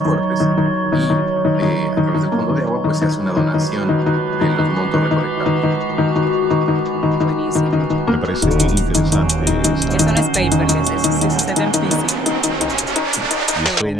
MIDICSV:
0, 0, Header, 1, 6, 480
1, 0, Start_track
1, 0, Key_signature, -6, "minor"
1, 0, Tempo, 348837
1, 70, Time_signature, 4, 2, 24, 8
1, 19009, End_track
2, 0, Start_track
2, 0, Title_t, "Synth drone"
2, 0, Program_c, 0, 95
2, 0, Note_on_c, 0, 54, 84
2, 0, Note_on_c, 0, 63, 77
2, 0, Note_on_c, 0, 73, 90
2, 3855, Note_off_c, 0, 54, 0
2, 3855, Note_off_c, 0, 63, 0
2, 3855, Note_off_c, 0, 73, 0
2, 3911, Note_on_c, 0, 56, 86
2, 3912, Note_on_c, 0, 66, 80
2, 3912, Note_on_c, 0, 71, 98
2, 11536, Note_off_c, 0, 56, 0
2, 11536, Note_off_c, 0, 66, 0
2, 11536, Note_off_c, 0, 71, 0
2, 11590, Note_on_c, 0, 51, 87
2, 11590, Note_on_c, 0, 61, 78
2, 11590, Note_on_c, 0, 66, 92
2, 18735, Note_off_c, 0, 51, 0
2, 18735, Note_off_c, 0, 61, 0
2, 18735, Note_off_c, 0, 66, 0
2, 19009, End_track
3, 0, Start_track
3, 0, Title_t, "Felt piano"
3, 0, Program_c, 1, 0
3, 70, Note_on_c, 1, 51, 94
3, 157, Note_off_c, 1, 51, 0
3, 551, Note_on_c, 1, 51, 97
3, 682, Note_off_c, 1, 51, 0
3, 790, Note_on_c, 1, 51, 97
3, 878, Note_off_c, 1, 51, 0
3, 1270, Note_on_c, 1, 51, 98
3, 1401, Note_off_c, 1, 51, 0
3, 1510, Note_on_c, 1, 51, 96
3, 1598, Note_off_c, 1, 51, 0
3, 1990, Note_on_c, 1, 51, 93
3, 2122, Note_off_c, 1, 51, 0
3, 2230, Note_on_c, 1, 51, 98
3, 2318, Note_off_c, 1, 51, 0
3, 2710, Note_on_c, 1, 51, 96
3, 2842, Note_off_c, 1, 51, 0
3, 2950, Note_on_c, 1, 51, 95
3, 3038, Note_off_c, 1, 51, 0
3, 3190, Note_on_c, 1, 58, 72
3, 3278, Note_off_c, 1, 58, 0
3, 3430, Note_on_c, 1, 51, 73
3, 3518, Note_off_c, 1, 51, 0
3, 3910, Note_on_c, 1, 51, 93
3, 4041, Note_off_c, 1, 51, 0
3, 4150, Note_on_c, 1, 51, 96
3, 4238, Note_off_c, 1, 51, 0
3, 4629, Note_on_c, 1, 51, 98
3, 4761, Note_off_c, 1, 51, 0
3, 4870, Note_on_c, 1, 51, 93
3, 4957, Note_off_c, 1, 51, 0
3, 5349, Note_on_c, 1, 51, 97
3, 5481, Note_off_c, 1, 51, 0
3, 5590, Note_on_c, 1, 51, 96
3, 5678, Note_off_c, 1, 51, 0
3, 6070, Note_on_c, 1, 51, 96
3, 6201, Note_off_c, 1, 51, 0
3, 6310, Note_on_c, 1, 51, 97
3, 6398, Note_off_c, 1, 51, 0
3, 6790, Note_on_c, 1, 51, 93
3, 6922, Note_off_c, 1, 51, 0
3, 7030, Note_on_c, 1, 51, 98
3, 7118, Note_off_c, 1, 51, 0
3, 7510, Note_on_c, 1, 51, 95
3, 7641, Note_off_c, 1, 51, 0
3, 7749, Note_on_c, 1, 51, 96
3, 7837, Note_off_c, 1, 51, 0
3, 8230, Note_on_c, 1, 51, 100
3, 8361, Note_off_c, 1, 51, 0
3, 8470, Note_on_c, 1, 51, 94
3, 8557, Note_off_c, 1, 51, 0
3, 8950, Note_on_c, 1, 51, 95
3, 9081, Note_off_c, 1, 51, 0
3, 9190, Note_on_c, 1, 51, 98
3, 9278, Note_off_c, 1, 51, 0
3, 9671, Note_on_c, 1, 51, 94
3, 9802, Note_off_c, 1, 51, 0
3, 9911, Note_on_c, 1, 51, 96
3, 9998, Note_off_c, 1, 51, 0
3, 10390, Note_on_c, 1, 51, 94
3, 10522, Note_off_c, 1, 51, 0
3, 10630, Note_on_c, 1, 51, 97
3, 10718, Note_off_c, 1, 51, 0
3, 10870, Note_on_c, 1, 51, 93
3, 10923, Note_off_c, 1, 51, 0
3, 11109, Note_on_c, 1, 58, 101
3, 11162, Note_off_c, 1, 58, 0
3, 11589, Note_on_c, 1, 51, 92
3, 11721, Note_off_c, 1, 51, 0
3, 11829, Note_on_c, 1, 51, 93
3, 11917, Note_off_c, 1, 51, 0
3, 12309, Note_on_c, 1, 51, 101
3, 12441, Note_off_c, 1, 51, 0
3, 12550, Note_on_c, 1, 51, 99
3, 12637, Note_off_c, 1, 51, 0
3, 13029, Note_on_c, 1, 51, 95
3, 13161, Note_off_c, 1, 51, 0
3, 13269, Note_on_c, 1, 51, 95
3, 13357, Note_off_c, 1, 51, 0
3, 13749, Note_on_c, 1, 51, 99
3, 13881, Note_off_c, 1, 51, 0
3, 13989, Note_on_c, 1, 51, 100
3, 14077, Note_off_c, 1, 51, 0
3, 14469, Note_on_c, 1, 51, 96
3, 14601, Note_off_c, 1, 51, 0
3, 14709, Note_on_c, 1, 51, 102
3, 14797, Note_off_c, 1, 51, 0
3, 15190, Note_on_c, 1, 51, 100
3, 15321, Note_off_c, 1, 51, 0
3, 15429, Note_on_c, 1, 51, 88
3, 15517, Note_off_c, 1, 51, 0
3, 15909, Note_on_c, 1, 51, 95
3, 16041, Note_off_c, 1, 51, 0
3, 16149, Note_on_c, 1, 51, 95
3, 16237, Note_off_c, 1, 51, 0
3, 16389, Note_on_c, 1, 51, 96
3, 16477, Note_off_c, 1, 51, 0
3, 16869, Note_on_c, 1, 51, 97
3, 17001, Note_off_c, 1, 51, 0
3, 17110, Note_on_c, 1, 51, 97
3, 17198, Note_off_c, 1, 51, 0
3, 17350, Note_on_c, 1, 51, 96
3, 17438, Note_off_c, 1, 51, 0
3, 17830, Note_on_c, 1, 51, 104
3, 17918, Note_off_c, 1, 51, 0
3, 18310, Note_on_c, 1, 51, 102
3, 18398, Note_off_c, 1, 51, 0
3, 18550, Note_on_c, 1, 51, 105
3, 18638, Note_off_c, 1, 51, 0
3, 19009, End_track
4, 0, Start_track
4, 0, Title_t, "Detuned saw bass"
4, 0, Program_c, 2, 39
4, 11590, Note_on_c, 2, 27, 100
4, 12291, Note_off_c, 2, 27, 0
4, 12310, Note_on_c, 2, 30, 98
4, 12531, Note_off_c, 2, 30, 0
4, 12549, Note_on_c, 2, 28, 103
4, 12771, Note_off_c, 2, 28, 0
4, 12790, Note_on_c, 2, 27, 92
4, 13491, Note_off_c, 2, 27, 0
4, 13509, Note_on_c, 2, 27, 97
4, 13970, Note_off_c, 2, 27, 0
4, 14229, Note_on_c, 2, 30, 102
4, 14450, Note_off_c, 2, 30, 0
4, 14469, Note_on_c, 2, 28, 98
4, 14930, Note_off_c, 2, 28, 0
4, 14949, Note_on_c, 2, 27, 91
4, 15411, Note_off_c, 2, 27, 0
4, 15429, Note_on_c, 2, 27, 101
4, 16130, Note_off_c, 2, 27, 0
4, 16149, Note_on_c, 2, 30, 98
4, 16371, Note_off_c, 2, 30, 0
4, 16389, Note_on_c, 2, 28, 99
4, 16610, Note_off_c, 2, 28, 0
4, 16629, Note_on_c, 2, 27, 96
4, 17330, Note_off_c, 2, 27, 0
4, 17349, Note_on_c, 2, 27, 99
4, 17811, Note_off_c, 2, 27, 0
4, 18070, Note_on_c, 2, 30, 104
4, 18291, Note_off_c, 2, 30, 0
4, 18310, Note_on_c, 2, 27, 100
4, 18790, Note_off_c, 2, 27, 0
4, 19009, End_track
5, 0, Start_track
5, 0, Title_t, "Riser"
5, 0, Program_c, 3, 103
5, 11590, Note_on_c, 3, 60, 79
5, 18790, Note_off_c, 3, 60, 0
5, 19009, End_track
6, 0, Start_track
6, 0, Title_t, "Drums"
6, 191, Note_on_c, 9, 69, 26
6, 311, Note_off_c, 9, 69, 0
6, 311, Note_on_c, 9, 69, 56
6, 431, Note_off_c, 9, 69, 0
6, 431, Note_on_c, 9, 69, 25
6, 568, Note_off_c, 9, 69, 0
6, 790, Note_on_c, 9, 69, 51
6, 928, Note_off_c, 9, 69, 0
6, 1031, Note_on_c, 9, 69, 27
6, 1168, Note_off_c, 9, 69, 0
6, 1271, Note_on_c, 9, 69, 54
6, 1408, Note_off_c, 9, 69, 0
6, 1750, Note_on_c, 9, 69, 54
6, 1888, Note_off_c, 9, 69, 0
6, 2111, Note_on_c, 9, 69, 27
6, 2231, Note_off_c, 9, 69, 0
6, 2231, Note_on_c, 9, 69, 57
6, 2351, Note_off_c, 9, 69, 0
6, 2351, Note_on_c, 9, 69, 26
6, 2488, Note_off_c, 9, 69, 0
6, 2710, Note_on_c, 9, 69, 52
6, 2848, Note_off_c, 9, 69, 0
6, 2950, Note_on_c, 9, 69, 27
6, 3088, Note_off_c, 9, 69, 0
6, 3190, Note_on_c, 9, 69, 55
6, 3328, Note_off_c, 9, 69, 0
6, 3671, Note_on_c, 9, 69, 54
6, 3808, Note_off_c, 9, 69, 0
6, 4031, Note_on_c, 9, 69, 27
6, 4151, Note_off_c, 9, 69, 0
6, 4151, Note_on_c, 9, 69, 58
6, 4271, Note_off_c, 9, 69, 0
6, 4271, Note_on_c, 9, 69, 27
6, 4409, Note_off_c, 9, 69, 0
6, 4630, Note_on_c, 9, 69, 56
6, 4768, Note_off_c, 9, 69, 0
6, 4870, Note_on_c, 9, 69, 28
6, 5008, Note_off_c, 9, 69, 0
6, 5111, Note_on_c, 9, 69, 57
6, 5248, Note_off_c, 9, 69, 0
6, 5591, Note_on_c, 9, 69, 57
6, 5729, Note_off_c, 9, 69, 0
6, 5951, Note_on_c, 9, 69, 28
6, 6071, Note_off_c, 9, 69, 0
6, 6071, Note_on_c, 9, 69, 62
6, 6191, Note_off_c, 9, 69, 0
6, 6191, Note_on_c, 9, 69, 28
6, 6328, Note_off_c, 9, 69, 0
6, 6550, Note_on_c, 9, 69, 58
6, 6688, Note_off_c, 9, 69, 0
6, 6791, Note_on_c, 9, 69, 29
6, 6928, Note_off_c, 9, 69, 0
6, 7031, Note_on_c, 9, 69, 58
6, 7169, Note_off_c, 9, 69, 0
6, 7510, Note_on_c, 9, 69, 59
6, 7648, Note_off_c, 9, 69, 0
6, 7871, Note_on_c, 9, 69, 29
6, 7990, Note_off_c, 9, 69, 0
6, 7990, Note_on_c, 9, 69, 62
6, 8110, Note_off_c, 9, 69, 0
6, 8110, Note_on_c, 9, 69, 28
6, 8248, Note_off_c, 9, 69, 0
6, 8471, Note_on_c, 9, 69, 61
6, 8608, Note_off_c, 9, 69, 0
6, 8711, Note_on_c, 9, 69, 30
6, 8848, Note_off_c, 9, 69, 0
6, 8951, Note_on_c, 9, 69, 60
6, 9089, Note_off_c, 9, 69, 0
6, 9430, Note_on_c, 9, 69, 59
6, 9568, Note_off_c, 9, 69, 0
6, 9790, Note_on_c, 9, 69, 28
6, 9910, Note_off_c, 9, 69, 0
6, 9910, Note_on_c, 9, 69, 61
6, 10030, Note_off_c, 9, 69, 0
6, 10030, Note_on_c, 9, 69, 27
6, 10168, Note_off_c, 9, 69, 0
6, 10390, Note_on_c, 9, 69, 57
6, 10528, Note_off_c, 9, 69, 0
6, 10630, Note_on_c, 9, 69, 29
6, 10768, Note_off_c, 9, 69, 0
6, 10870, Note_on_c, 9, 69, 59
6, 11007, Note_off_c, 9, 69, 0
6, 11350, Note_on_c, 9, 69, 60
6, 11487, Note_off_c, 9, 69, 0
6, 11590, Note_on_c, 9, 42, 82
6, 11710, Note_on_c, 9, 69, 28
6, 11727, Note_off_c, 9, 42, 0
6, 11831, Note_off_c, 9, 69, 0
6, 11831, Note_on_c, 9, 42, 98
6, 11831, Note_on_c, 9, 69, 59
6, 11950, Note_off_c, 9, 69, 0
6, 11950, Note_on_c, 9, 69, 28
6, 11968, Note_off_c, 9, 42, 0
6, 12070, Note_on_c, 9, 42, 80
6, 12088, Note_off_c, 9, 69, 0
6, 12208, Note_off_c, 9, 42, 0
6, 12310, Note_on_c, 9, 42, 89
6, 12310, Note_on_c, 9, 69, 58
6, 12447, Note_off_c, 9, 42, 0
6, 12447, Note_off_c, 9, 69, 0
6, 12550, Note_on_c, 9, 42, 82
6, 12550, Note_on_c, 9, 69, 29
6, 12688, Note_off_c, 9, 42, 0
6, 12688, Note_off_c, 9, 69, 0
6, 12789, Note_on_c, 9, 42, 97
6, 12789, Note_on_c, 9, 69, 61
6, 12927, Note_off_c, 9, 42, 0
6, 12927, Note_off_c, 9, 69, 0
6, 13030, Note_on_c, 9, 42, 86
6, 13167, Note_off_c, 9, 42, 0
6, 13270, Note_on_c, 9, 42, 93
6, 13270, Note_on_c, 9, 69, 59
6, 13407, Note_off_c, 9, 42, 0
6, 13407, Note_off_c, 9, 69, 0
6, 13510, Note_on_c, 9, 42, 80
6, 13630, Note_on_c, 9, 69, 27
6, 13648, Note_off_c, 9, 42, 0
6, 13750, Note_off_c, 9, 69, 0
6, 13750, Note_on_c, 9, 42, 96
6, 13750, Note_on_c, 9, 69, 58
6, 13869, Note_off_c, 9, 69, 0
6, 13869, Note_on_c, 9, 69, 26
6, 13887, Note_off_c, 9, 42, 0
6, 13990, Note_on_c, 9, 42, 82
6, 14007, Note_off_c, 9, 69, 0
6, 14127, Note_off_c, 9, 42, 0
6, 14230, Note_on_c, 9, 42, 95
6, 14230, Note_on_c, 9, 69, 55
6, 14367, Note_off_c, 9, 42, 0
6, 14367, Note_off_c, 9, 69, 0
6, 14470, Note_on_c, 9, 42, 82
6, 14470, Note_on_c, 9, 69, 27
6, 14607, Note_off_c, 9, 42, 0
6, 14607, Note_off_c, 9, 69, 0
6, 14710, Note_on_c, 9, 42, 97
6, 14710, Note_on_c, 9, 69, 57
6, 14848, Note_off_c, 9, 42, 0
6, 14848, Note_off_c, 9, 69, 0
6, 14950, Note_on_c, 9, 42, 82
6, 15088, Note_off_c, 9, 42, 0
6, 15190, Note_on_c, 9, 42, 93
6, 15190, Note_on_c, 9, 69, 57
6, 15328, Note_off_c, 9, 42, 0
6, 15328, Note_off_c, 9, 69, 0
6, 15430, Note_on_c, 9, 42, 79
6, 15550, Note_on_c, 9, 69, 28
6, 15568, Note_off_c, 9, 42, 0
6, 15670, Note_off_c, 9, 69, 0
6, 15670, Note_on_c, 9, 42, 96
6, 15670, Note_on_c, 9, 69, 57
6, 15790, Note_off_c, 9, 69, 0
6, 15790, Note_on_c, 9, 69, 26
6, 15808, Note_off_c, 9, 42, 0
6, 15910, Note_on_c, 9, 42, 78
6, 15928, Note_off_c, 9, 69, 0
6, 16047, Note_off_c, 9, 42, 0
6, 16150, Note_on_c, 9, 42, 90
6, 16150, Note_on_c, 9, 69, 54
6, 16288, Note_off_c, 9, 42, 0
6, 16288, Note_off_c, 9, 69, 0
6, 16390, Note_on_c, 9, 42, 83
6, 16390, Note_on_c, 9, 69, 28
6, 16528, Note_off_c, 9, 42, 0
6, 16528, Note_off_c, 9, 69, 0
6, 16630, Note_on_c, 9, 42, 94
6, 16630, Note_on_c, 9, 69, 60
6, 16767, Note_off_c, 9, 42, 0
6, 16767, Note_off_c, 9, 69, 0
6, 16870, Note_on_c, 9, 42, 79
6, 17008, Note_off_c, 9, 42, 0
6, 17110, Note_on_c, 9, 42, 93
6, 17110, Note_on_c, 9, 69, 56
6, 17248, Note_off_c, 9, 42, 0
6, 17248, Note_off_c, 9, 69, 0
6, 17351, Note_on_c, 9, 42, 77
6, 17471, Note_on_c, 9, 69, 28
6, 17488, Note_off_c, 9, 42, 0
6, 17591, Note_off_c, 9, 69, 0
6, 17591, Note_on_c, 9, 42, 94
6, 17591, Note_on_c, 9, 69, 59
6, 17711, Note_off_c, 9, 69, 0
6, 17711, Note_on_c, 9, 69, 27
6, 17728, Note_off_c, 9, 42, 0
6, 17830, Note_on_c, 9, 42, 75
6, 17848, Note_off_c, 9, 69, 0
6, 17968, Note_off_c, 9, 42, 0
6, 18071, Note_on_c, 9, 46, 82
6, 18071, Note_on_c, 9, 69, 59
6, 18209, Note_off_c, 9, 46, 0
6, 18209, Note_off_c, 9, 69, 0
6, 18311, Note_on_c, 9, 42, 79
6, 18311, Note_on_c, 9, 69, 29
6, 18449, Note_off_c, 9, 42, 0
6, 18449, Note_off_c, 9, 69, 0
6, 18551, Note_on_c, 9, 42, 88
6, 18551, Note_on_c, 9, 69, 59
6, 18688, Note_off_c, 9, 42, 0
6, 18688, Note_off_c, 9, 69, 0
6, 18791, Note_on_c, 9, 38, 70
6, 18929, Note_off_c, 9, 38, 0
6, 18951, Note_on_c, 9, 38, 85
6, 19009, Note_off_c, 9, 38, 0
6, 19009, End_track
0, 0, End_of_file